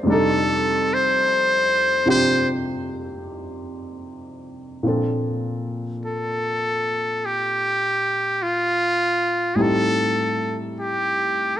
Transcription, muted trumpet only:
0.11 A4
0.94 C5
2.10 C5
6.06 A4
7.25 G4
8.43 F4
9.56 G#4
9.62 A4
10.79 G4

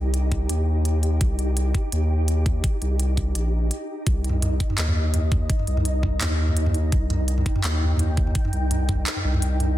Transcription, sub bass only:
Already playing: C2
0.49 D#2
1.21 C2
1.92 D#2
2.82 C2
3.35 A#1
4.07 C2
4.78 D#2
5.67 C2
6.21 D#2
6.92 C2
7.64 D#2
8.53 C2
9.24 C2

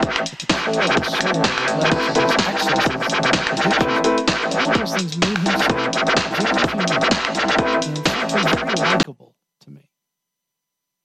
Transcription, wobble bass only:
0.03 A1
0.50 A1
0.87 A1
1.34 A1
1.81 A1
1.92 A1
2.15 A1
2.52 C2
2.86 A1
3.33 A1
3.57 C2
3.81 A1
4.28 A1
4.65 A1
5.46 C2
5.70 A1
5.93 A1
6.30 C2
6.64 A1
7.11 A1
7.35 C2
7.58 A1
8.06 A1
8.43 A1
8.53 A1
8.77 A1

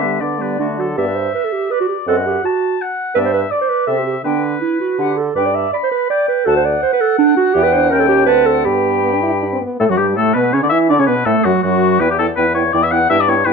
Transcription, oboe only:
0.01 B4
0.21 D5
0.41 B4
0.60 F#4
0.80 A4
0.98 E5
1.72 D5
2.08 F#5
2.45 A5
2.82 F#5
3.15 E5
3.51 D5
3.87 E5
4.24 B4
5.35 D5
5.74 B5
6.10 G5
6.47 F#5
7.92 G5
8.28 A5
8.65 B5
9.80 A4
9.91 F#4
9.97 G4
10.17 A4
10.34 B4
10.53 C#5
10.63 D5
10.69 E5
10.89 D5
10.99 C#5
11.07 B4
11.26 A4
11.44 F#4
11.63 F#4
12.00 B4
12.10 G4
12.19 A4
12.36 B4
12.55 C#5
12.73 D5
12.83 E5
12.91 F#5
13.10 E5
13.20 D5
13.28 C#5
13.45 B4

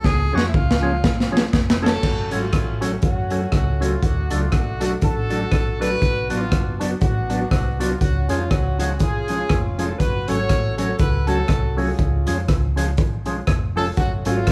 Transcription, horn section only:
1.83 C#4 F#4 A4
2.32 A3 C#4 F4
3.04 A3 C#4 F#4
3.53 F#4
3.82 F4
4.03 A3 D4 F#4
4.32 F4
4.53 F#4
4.82 F#4
5.03 D4 F#4 A4
5.82 D4 F#4 B4
6.31 B3 D4 F4
7.02 B3 D4 F#4
7.50 F#4
7.79 F4
8.01 C#4 F#4
8.29 F4
8.50 F#4
8.79 F#4
9.00 C#4 F4 G#4
9.78 A4
9.99 F#4 B4
10.28 F#4 A4 C#5
10.77 C#5
10.99 F#4 B4
11.28 C#4 F#4 A4
11.78 C#4 F4 G#4
13.77 A4
13.98 A3 C#4 F#4
14.26 A3 C#4 F4

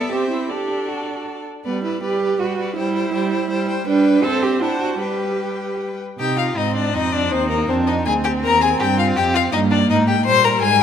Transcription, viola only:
Already playing: B3
0.13 C4
0.50 D4
1.65 G3
2.03 G3
2.40 G3
2.77 G3
3.13 G3
3.50 G3
3.87 G3
4.24 C4
4.62 D4
5.01 G3
6.19 D#4
6.58 C4
6.94 C4
7.32 D#4
7.69 D4
8.06 C4
9.53 A#3
10.27 G3

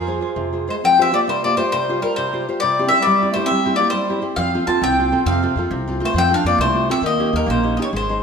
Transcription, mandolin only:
Already playing: G#4
0.70 C5
0.85 G5
1.02 E5
1.14 D5
1.29 C5
1.44 D5
1.57 C5
1.72 C5
2.02 A#4
2.16 C5
2.60 D5
2.89 E5
3.02 D5
3.34 C5
3.46 E5
3.76 D5
3.90 C5
4.36 F5
4.67 A5
4.84 G5
5.26 F5
6.05 C5
6.18 G5
6.34 F5
6.46 D5
6.61 C5
6.91 E5
7.06 D#5
7.36 A#4
7.50 C5
7.77 D#5
7.82 C#5
7.96 C5

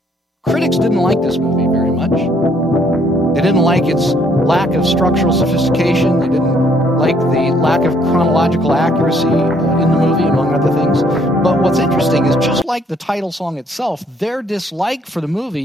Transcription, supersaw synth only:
0.47 C4 F4 A4 E5 A5
1.09 C4 F4 A4 E5 A5
2.12 B3 E4 G4 D5 G5
2.73 B3 E4 G4 D5 G5
3.76 C4 F4 G4 D5 G5
4.38 C4 F4 G4 D5 G5
5.40 C4 E4 B4 D5 G5
6.02 C4 E4 B4 D5 G5
6.54 C4 E4 B4 D5 G5
6.84 C4 E4 B4 D5 E5
7.05 C4 F4 A4 E5 A5
7.66 C4 F4 A4 E5 A5
8.69 B3 E4 G4 D5 G5
9.31 B3 E4 G4 D5 G5
10.33 C4 F4 G4 D5 G5
10.95 C4 F4 G4 D5 G5
11.98 C4 E4 B4 D5 G5

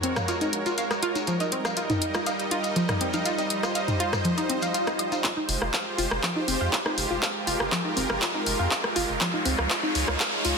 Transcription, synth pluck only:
0.03 C4
0.16 F5
0.28 F4
0.41 D#4
0.66 F4
0.78 F5
1.03 F4
1.27 F3
1.40 D#4
1.52 C4
1.65 F5
1.77 F4
1.90 D#4
2.15 F4
2.27 F5
2.51 F4
2.76 F3
2.89 D#4
3.01 C4
3.14 F5
3.26 F4
3.39 D#4
3.63 F4
3.75 F5
4.00 F4
4.25 F3
4.38 D#4
4.50 C4
4.62 F5
4.74 F4
4.87 D#4
5.12 F4
5.24 F4
5.37 D#4
5.62 F4
5.74 F5
5.98 F4
6.23 F3
6.36 D#4
6.48 C4
6.61 F5
6.73 F4
6.86 D#4
7.11 F4
7.22 F5
7.47 F4
7.72 F3
7.85 D#4
7.97 C4
8.10 F5
8.22 F4
8.35 D#4
8.59 F4
8.71 F5
8.96 F4
9.21 F3
9.34 D#4
9.46 C4
9.59 F5
9.70 F4
9.83 D#4
10.08 F4
10.20 F5
10.45 F4

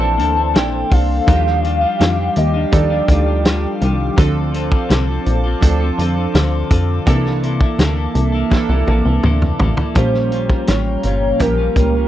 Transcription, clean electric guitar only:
0.00 D4 E4 A4
0.18 A#3 D4 E4 A4
0.36 D4 E4 A4
0.54 A#3 D4 E4 A4
0.90 A#3 D4 A4
1.27 D#3 G3 D4 F4
1.62 D#3 G3 D4 F4
1.81 D4 F4
1.85 G3
1.99 D#3 G3 D4 F4
2.17 D4 F4
2.21 G3
2.54 G3 D4 F4
2.90 G3 D4 F4
3.08 D#3 G3 D4 F4
3.26 G3 D4 F4
3.45 G3 D4 F4
3.81 D#3 G3 D4 F4
4.17 D3 C4 F4 A4
4.53 D3 C4 F4 A4
4.71 C4 F4 A4
4.89 D3 C4 F4 A4
5.08 F4 A4
5.12 C4
5.44 C4 F4 A4
5.80 F4 A4
5.84 C4
5.98 D3 C4 F4 A4
6.16 F4 A4
6.20 C4
6.34 D3 C4 F4 A4
6.70 D3 C4 F4 A4
7.06 C3 A#3 E4 A4
7.42 C3 A#3 E4
7.47 A4
7.61 A#3 E4 A4
7.78 C3 A#3 E4 A4
7.97 A#3 E4 A4
8.32 E4 A4
8.36 A#3
8.69 A#3 E4 A4
8.87 C3 A#3 E4 A4
9.05 A#3 E4 A4
9.23 C3 A#3 E4 A4
9.59 C3 A#3 E4
9.63 A4
9.77 E4 A4
9.81 A#3
9.95 A#2 G3 C#4 F4
10.31 A#2 G3 C#4 F4
10.49 C#4 F4
10.53 G3
10.68 G3 C#4 F4
11.03 A#2 G3 C#4
11.07 F4
11.58 G3 C#4 F4
11.76 A#2 G3 C#4
11.80 F4
11.94 C#4 F4
11.99 G3

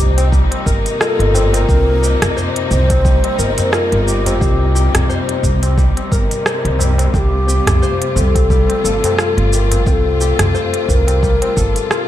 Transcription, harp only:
Already playing: G3 C4 F4 G4 C5
0.32 G3
0.66 A#4
1.00 F4
1.34 G4
1.69 C4
2.03 G4
2.36 C5
2.71 G4
3.05 G3
3.38 A#4
3.73 F4
4.07 G4
4.41 C4
4.75 G4
5.09 C5
5.44 G4
5.78 G3
6.12 A#4
6.46 C5
6.80 G3
7.14 C4
7.48 G4
7.82 C5
8.16 G4
8.50 G3
8.84 A4
9.18 F4
9.53 G4
9.86 C4
10.21 G4
10.55 C5
10.88 G4
11.22 G3
11.57 A4
11.91 F4

